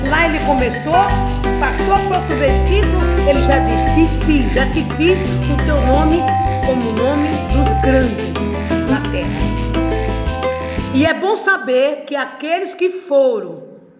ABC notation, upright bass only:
X:1
M:4/4
L:1/8
Q:1/4=174
K:C
V:1 name="Upright bass" clef=bass
G,,,3 D,,2 A,,, G,,,2- | G,,,3 D,,3 C,,2- | C,,3 C,,3 G,,,2- | G,,,3 D,,3 C,,2- |
C,,3 G,,2 G,, F,,2- | F,,3 C,,3 E,,2- | E,,3 B,,,2 B,,, A,,,2- | A,,,3 E,,3 G,,2 |]